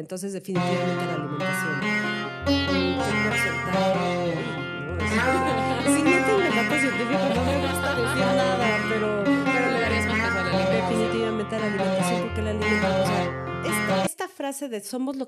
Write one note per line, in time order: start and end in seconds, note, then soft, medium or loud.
0.55 3.02 C3 medium
0.55 1.14 F3 medium
0.75 0.95 F4 soft
0.97 1.16 F4 soft
1.17 1.78 F3 soft
1.40 1.81 F#3 medium
1.78 3.64 F3 medium
1.78 2.21 G#3 medium
2.04 2.23 F4 soft
2.25 2.44 F4 soft
2.41 4.88 F2 medium
2.46 2.67 C#4 medium
2.67 2.96 C4 medium
2.97 3.10 A#3 medium
2.97 2.99 C4 medium
3.03 5.49 C3 medium
3.10 3.31 G#3 medium
3.31 3.74 A#3 medium
3.64 4.26 F3 medium
3.73 3.93 F#3 medium
3.94 4.34 F3 medium
4.26 6.11 F3 medium
4.34 4.54 D#3 medium
4.34 4.56 F4 soft
4.57 4.77 F4 soft
4.88 7.34 F2 medium
5.00 5.10 G#3 medium
5.11 5.70 C4 medium
5.44 5.63 F4 soft
5.49 7.95 C3 medium
5.64 5.79 F4 soft
5.79 5.85 D#4 medium
5.86 6.05 C#4 medium
6.06 6.37 C4 loud
6.11 6.74 F3 medium
6.27 6.47 F4 soft
6.37 6.49 A#3 medium
6.50 6.69 G#3 medium
6.70 8.59 F3 medium
6.70 7.14 A#3 medium
6.92 7.11 F4 soft
7.13 7.27 F#3 medium
7.28 7.34 F#3 medium
7.34 9.83 F2 medium
7.34 7.94 F3 medium
7.55 7.75 F4 soft
7.76 7.96 F4 soft
7.96 10.44 C3 medium
7.96 8.17 F4 soft
8.19 8.62 F#3 medium
8.41 8.60 F4 soft
8.59 9.21 F3 medium
8.59 9.01 G#3 medium
8.83 9.02 F4 soft
9.04 9.23 F4 soft
9.21 11.06 F3 soft
9.25 9.46 C#4 medium
9.46 9.77 C4 medium
9.67 9.86 F4 soft
9.77 9.88 A#3 medium
9.83 12.28 F2 medium
9.89 10.09 G#3 medium
10.10 10.49 A#3 medium
10.45 12.90 C3 medium
10.52 10.72 F#3 medium
10.73 10.84 F#3 medium
10.84 11.32 F3 medium
10.94 11.14 F4 soft
11.06 11.67 F3 medium
11.58 11.77 G#3 medium
11.67 13.52 F3 medium
11.79 11.99 F#3 medium
11.99 12.19 F3 medium
12.20 12.40 F4 soft
12.29 14.07 F2 medium
12.62 12.84 G#3 loud
12.82 13.05 F#3 medium
12.91 14.07 C3 medium
13.05 13.25 F3 medium
13.47 13.67 F4 soft
13.52 14.07 F3 medium
13.68 13.90 G#3 medium
13.90 14.02 F#3 medium
14.03 14.07 F#3 medium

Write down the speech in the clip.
Entonces, definitivamente la alimentación. Mm, ¿Qué porcentaje? Ay, no, eso. si no tengo el dato científico, no me gusta decir nada, pero. Pero le darías más peso a la alimentación. Definitivamente a la alimentación, porque la alimenta, o sea, esta, esta frase de somos lo